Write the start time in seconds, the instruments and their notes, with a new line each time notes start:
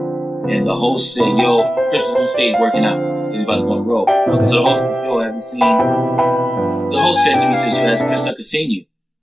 Already playing: upright piano D3 F3 C4
0.43 upright piano C#3 F3 B3
1.19 upright piano C3 E3 B3 B5
1.39 upright piano G5
1.58 upright piano E5
1.77 upright piano C5
1.96 upright piano B4
2.15 upright piano C5
2.34 upright piano D5
2.53 upright piano F5
2.73 upright piano D3 F3 C4
3.49 upright piano G2 F3 B3
4.07 upright piano G4 D5 E5 G5
4.26 upright piano B2 C3 E3 E4 B4 C5 E5
4.65 upright piano G4 C5 E5 G5
5.61 upright piano B4 E5 G5 B5
5.78 upright piano B2 C3 E3 G4 C5 E5 G5
6.18 upright piano B4 E5 G5 B5
6.56 upright piano G2 F3 B3
6.96 flute G#5
7.15 flute G#5
7.33 upright piano C3 B3 D4 E4 G4, flute G5
7.53 flute F5
7.71 upright piano C3 B3 D4 E4 G4, flute E5
7.91 flute E5
8.00 upright piano C3 B3 D4 E4 A4
8.09 flute E5